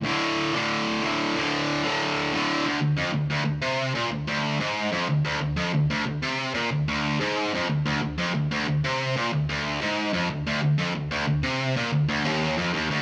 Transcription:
X:1
M:4/4
L:1/8
Q:1/4=184
K:Cmix
V:1 name="Distorted electric guitar" clef=bass
[D,,A,,D,]3 [D,,A,,D,]3 [D,,A,,D,]2 | [D,,A,,D,]3 [D,,A,,D,]3 [D,,A,,D,]2 | D,, D,, F,, D,, D,, D,, C,2 | B,, D,, D,,2 ^G,,2 F,, D,, |
D,, D,, F,, D,, D,, D,, C,2 | B,, D,, D,,2 ^G,,2 F,, D,, | D,, D,, F,, D,, D,, D,, C,2 | B,, D,, D,,2 ^G,,2 F,, D,, |
D,, D,, F,, D,, D,, D,, C,2 | B,, D,, D,, _E,,2 F,, E,, D,, |]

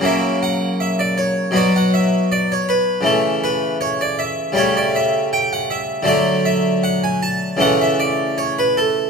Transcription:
X:1
M:4/4
L:1/16
Q:1/4=79
K:A
V:1 name="Harpsichord"
e2 f2 e d c2 d f e2 d c B2 | A2 B2 c d e2 c d e2 =g f e2 | d2 e2 f g a2 f e d2 c B A2 |]
V:2 name="Harpsichord" clef=bass
[C,F,^A,F]8 [B,,F,B,F]8 | [C,E,A,]8 [C,=G,A,A]8 | [D,F,A,A]8 [C,E,A,A]8 |]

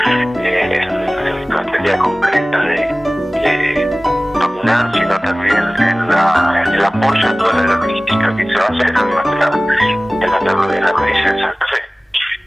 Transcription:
X:1
M:2/4
L:1/16
Q:"Swing 16ths" 1/4=104
K:Bm
V:1 name="Upright piano"
[Bfb]2 [Ee]2 [Fdf]2 [Ee] [Fcf]- | [Fcf]3 [Ee]2 [Ff] [^A^a] [Gg] | [Fdf]3 [Ee]2 [Dd]2 [Ee] | [Fdf]2 [Dd] [Ee] [Bfb]2 [d_bd']2- |
[d_bd'] [=f=f'] [ee']4 [ff']2 | [gg']4 [=fd'=f']2 [^f^f']2- | [ff'] [ee'] [ff'] [ee'] [cc'] [dd'] [cc']2 | [ec'e']4 z2 [Bb] [cc'] |
[dad']2 [Aa]2 [Bb]2 [Aa] [Bb] | [Aa] [Gg] [Gg] [Aa] [Bb] [Gg] [Gg]2 |]
V:2 name="Upright piano" clef=bass
[B,,D]2 [F,D]2 F,,2 [F,D]2 | C,2 [F,^A,E]2 F,,2 [F,A,E]2 | D,2 [F,B,D]2 D,2 [F,B,D]2 | D,2 [F,B,]2 D,2 [F,B,D]2 |
[_B,,D]2 [=F,_A,D]2 =F,,2 [F,A,D]2 | [_B,,D]2 [=F,_A,D]2 =F,,2 [F,A,D]2 | [A,,C]2 [G,A,C]2 E,,2 [G,A,C]2 | [A,,C]2 [G,A,C]2 E,,2 [G,A,C]2 |
[D,F]2 [F,A,D]2 A,,2 [F,A,D]2 | [G,,B,]2 [G,B,D]2 D,,2 [G,B,D]2 |]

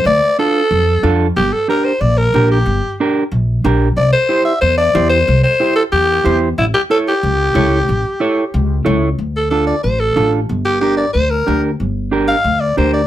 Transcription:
X:1
M:4/4
L:1/8
Q:1/4=184
K:Dm
V:1 name="Alto saxophone"
d2 A4- A z | G A B c d B2 G- | G2 z6 | d c2 e c d2 c- |
c c2 A G3 z | E G A G4- G- | G6 z2 | z A A d c A2 z |
z G G d c B2 z | z3 f2 d c d |]
V:2 name="Clean electric guitar"
z2 [DFA] z3 [DFA] z | z2 [DGB] z3 [DGB] z | z2 [DGB] z3 [DGB] z | z2 [EGc] z3 [EGc] z |
z2 [EGc] z3 [EGc] z | z2 [EA^c] z3 [EAc] z | z2 [EA^c] z3 [EAc] z | z2 [DFA] z3 [DFA] z |
z2 [DGB] z3 [DGB] z | z2 [DGB] z3 [DGB] z |]
V:3 name="Upright bass" clef=bass
D,, z3 F,,2 F,,2 | G,,, z3 B,,,2 B,,,2 | G,,, z3 B,,,2 B,,,2 | C,, z3 E,,2 E,,2 |
C,, z3 E,,2 E,,2 | A,,, z3 ^C,,2 C,,2 | A,,, z3 ^C,,2 C,,2 | D,,4 A,,,2 A,,,2 |
G,,,4 D,,2 D,,2 | G,,,4 D,,2 D,,2 |]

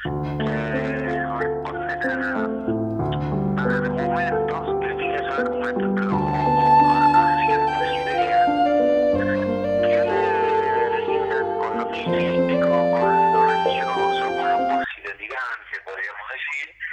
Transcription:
X:1
M:3/4
L:1/8
Q:1/4=62
K:Dm
V:1 name="Violin"
z6 | z6 | a3 g f d | c d A3 z |
c d a g2 f |]
V:2 name="Grand piano"
(3D,, A, C (3F A F (3C A, A,, | (3D,, G, =B, (3F A G (3F B, G, | (3D,, =B, D (3F A =B (3F D B, | (3G,, B, F (3G A B (3G F B, |
(3F,, C F (3G A c (3G F C |]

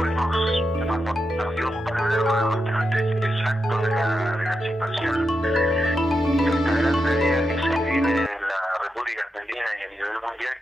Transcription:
X:1
M:3/4
L:1/16
Q:1/4=109
K:Emix
V:1 name="Xylophone"
z2 c' z4 z a z2 e' | z2 a z g z3 f z2 e' | z2 a z g z3 f z2 e' | z2 c' z b z2 b a z b e' |
z2 c' z b z2 b a z b e' |]
V:2 name="Harp"
[Acdea]2 e c2 d3 A d2 a | g2 f c2 e3 G e2 g | g2 f c2 e3 G e2 g | a2 e c2 d e2 A d2 a |
a2 e c2 d e2 A d2 a |]
V:3 name="Marimba"
z2 A B z D E z2 B z E | z2 G A z E F z2 A z F | z2 G A z E F z2 A z F | E E z A B z D E z C B z |
E E z A B z D E z C B z |]
V:4 name="Violin section"
z12 | z12 | z12 | [DA]12- |
[DA]8- [DA]3 z |]
V:5 name="French horn"
z12 | z12 | z12 | D12- |
D8- D3 z |]
V:6 name="Double bass" clef=bass
E,,12 | A,,12- | A,,12 | E,,12- |
E,,12 |]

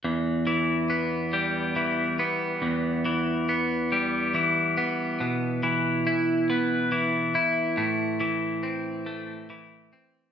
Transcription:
X:1
M:6/8
L:1/8
Q:3/8=47
K:Em
V:1 name="Clean electric guitar" clef=bass
E,, E, B, G, E, B, | E,, E, B, G, E, B, | B,, E, E B, E, E | A,, E, C A, E, C |]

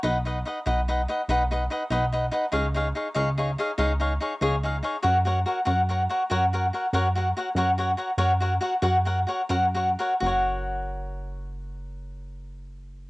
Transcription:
X:1
M:6/8
L:1/8
Q:3/8=95
K:F#
V:1 name="Cavaquinho"
[DBdf] [DBdf] [DBdf] [DBdf] [DBdf] [DBdf] | [DBdf] [DBdf] [DBdf] [DBdf] [DBdf] [DBdf] | [DGce] [DGce] [DGce] [DGce] [DGce] [DGce] | [DGce] [DGce] [DGce] [DGce] [DGce] [DGce] |
[FAcf] [FAcf] [FAcf] [FAcf] [FAcf] [FAcf] | [FAcf] [FAcf] [FAcf] [FAcf] [FAcf] [FAcf] | [FAcf] [FAcf] [FAcf] [FAcf] [FAcf] [FAcf] | [FAcf] [FAcf] [FAcf] [FAcf] [FAcf] [FAcf] |
[FAcf]6- | [FAcf]6 |]
V:2 name="Analog synth bass" clef=bass
B,,,3 B,,,3 | B,,,3 B,,,3 | C,,3 C,,3 | C,,3 C,,3 |
F,,3 F,,3 | F,,3 F,,3 | F,,3 F,,3 | F,,3 F,,3 |
F,,,6- | F,,,6 |]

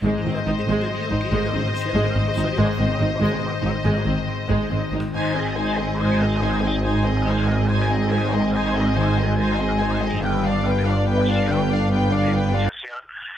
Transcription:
X:1
M:12/8
L:1/8
Q:3/8=95
K:Ab
V:1 name="Violin section"
e12- | e8- e3 z | a e a e a e a e a e a e | a e a e a e a e a e a e |
g f g f g f g f g f g f |]
V:2 name="Violin section"
c12- | c8- c3 z | c A c A c A c A c A c A | c A c A c A c A c A c A |
=B =d B d B d B d B d B d |]
V:3 name="Harp"
A,, E, C E e C A,, E, C E e C | A,, E, C E e C A,, E, C E e C | A,, C E c e E E, C E c e E | A,, C E c e E E, C E c e E |
G,, =D F =d =B F =D, D F d B F |]
V:4 name="Viola section"
A, C E A, z E A, C z A, C E | A, C E A, z E A, C z A, C E | E C E C E C E C E C E C | E C E C E C E C E C E C |
=B, =D B, D B, D B, D B, D B, D |]
V:5 name="Cello section" clef=bass
A,, A,, A,, A,, z A,, A,, A,, z A,, A,, A,, | A,, A,, A,, A,, z A,, A,, A,, z A,, A,, A,, | A,,12- | A,,12 |
G,,12 |]
V:6 name="Double bass section" clef=bass
A,,, A,,, A,,, A,,, z A,,, A,,, A,,, z A,,, A,,, A,,, | A,,, A,,, A,,, A,,, z A,,, A,,, A,,, z A,,, A,,, A,,, | A,,,12- | A,,,12 |
G,,,12 |]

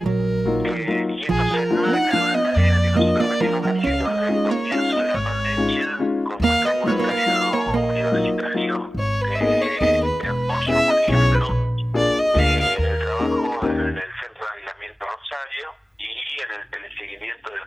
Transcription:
X:1
M:3/4
L:1/16
Q:1/4=142
K:Ebm
V:1 name="Violin"
B8 z4 | A2 B4 g2 f2 e2 | =d4 e2 d2 B2 B2 | f2 e4 d2 f2 e2 |
d8 z4 | f2 e2 d/2 c/2 d f4 d2 | e8 z4 | [K:G#m] c2 B3/2 e/2 d2 c2 d2 B2 |
B2 c2 e2 d2 c2 B2 | z4 =d2 ^d2 ^e2 e2 | A8- A2 z2 |]
V:2 name="Upright piano"
z4 [G,B,EF]2 z2 [G,B,EF]2 z2 | z4 [F,B,=DF]2 z2 [F,B,DF]2 z2 | z4 [F,B,=DF]2 z2 [F,B,DF]2 z2 | z4 [A,DEF]2 z2 [A,DEF]2 z2 |
z4 [A,DEF]2 z2 [A,DEF]2 z2 | z4 [G,B,EF]2 z2 [G,B,EF]2 z2 | z4 [G,B,EF]2 z2 [G,B,EF]2 z2 | [K:G#m] z4 [A,B,DG]2 z2 [A,B,DG]2 z2 |
z4 [B,CEG]2 z2 [B,CEG]2 z2 | z4 [A,=D^EG]2 z2 [A,DEG]2 z2 | z4 [A,CDG]2 z2 [A,CD=G]2 z2 |]
V:3 name="Hollow-body jazz guitar"
G,8 z4 | F,2 F,4 E2 =D2 C2 | B,4 B,2 B,2 F,2 G,2 | D2 A,4 B,2 D2 C2 |
A,8 z4 | B,2 C2 B,/2 A,/2 B, B,4 B,2 | B,8 z4 | [K:G#m] z12 |
z12 | z12 | z12 |]
V:4 name="Upright bass" clef=bass
B,,,8 z4 | B,,,2 z8 z2 | F,,8 z4 | D,,2 z8 z2 |
A,,,8 z4 | E,,2 z8 z2 | B,,,8 z4 | [K:G#m] G,,,8 D,,4 |
E,,,8 B,,,4 | A,,,8 =D,,4 | D,,8 D,,4 |]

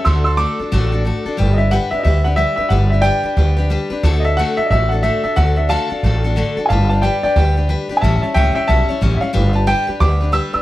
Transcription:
X:1
M:4/4
L:1/8
Q:"Swing" 1/4=181
K:Glyd
V:1 name="Upright piano"
[=c'e'] [c'e'] d'6 | z [_e=e] f e [_e=e] f e e | f e [dg]4 z2 | z [_e=e] f e [_e=e] f e e |
f e [=fa]4 z2 | [=f^ga] [fa] [d=g] [dg] g2 z2 | [e^ga] [ea] [e=g] [eg] [ea]2 z [e=f]- | [e=f] a g z d'2 e' e' |]
V:2 name="Steel-string acoustic guitar"
[D,A,DFA] [DFA] [A,DFA] [DFA] [D,A,DFA] [DFA] [A,DFA] [DFA] | [G,DGB] [DGB] [G,DGB] [DGB] [G,DGB] [DGB] [G,DGB] [DGB] | [G,DGB] [DGB] [G,DGB] [DGB] [G,DGB] [DGB] [G,DGB] [DGB] | [D,A,DFA] [DFA] [D,A,DFA] [DFA] [A,DFA] [DFA] [D,A,DFA] [DFA] |
[D,A,DFA] [DFA] [D,A,DFA] [DFA] [A,DFA] [DFA] [D,A,DFA] [DFA] | [G,DGB] [DGB] [G,DGB] [DGB] [G,DGB] [DGB] [G,DGB] [DGB] | [A,,E,G,CEc] [G,CEc] [A,,E,G,CEc] [G,CEc] [G,CEc] [G,CEc] [A,,E,G,CEc] [G,CEc] | [G,DGB] [DGB] [G,DGB] [DGB] [G,DGB] [DGB] [G,DGB] [DGB] |]
V:3 name="Upright bass" clef=bass
D,,3 z A,,,3 z | G,,,3 z D,,3 z | G,,,3 z D,,3 z | D,,3 z A,,,3 z |
D,,3 z A,,,3 z | G,,,3 z D,,3 z | A,,, z C,, z B,,, z A,,, z | G,,,3 z D,,3 z |]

